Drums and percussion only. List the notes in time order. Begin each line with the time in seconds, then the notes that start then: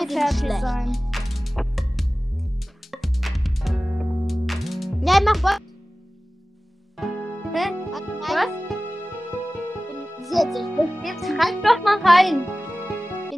0.10 open hi-hat
0.21 closed hi-hat
0.31 kick, closed hi-hat
0.94 closed hi-hat
1.15 clap, closed hi-hat
1.20 closed hi-hat
1.26 closed hi-hat
1.31 closed hi-hat
1.36 closed hi-hat
1.46 closed hi-hat
1.78 kick, cross-stick, closed hi-hat
1.99 kick, closed hi-hat
2.62 closed hi-hat
2.83 closed hi-hat
2.93 cross-stick
3.04 kick, closed hi-hat
3.14 closed hi-hat
3.25 clap
3.35 kick
3.46 kick
3.56 closed hi-hat
3.67 kick, closed hi-hat
4.29 closed hi-hat
4.51 clap, closed hi-hat
4.56 closed hi-hat
4.61 closed hi-hat
4.66 closed hi-hat
4.71 closed hi-hat
4.82 closed hi-hat
5.13 kick, cross-stick, closed hi-hat
5.34 kick, snare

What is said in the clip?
mit fertig schlecht. sein. Nein, mach Bock. Hä? Nein. Was? Ich bin sehr, sehr schlecht. Jetzt schreib doch mal rein. Ich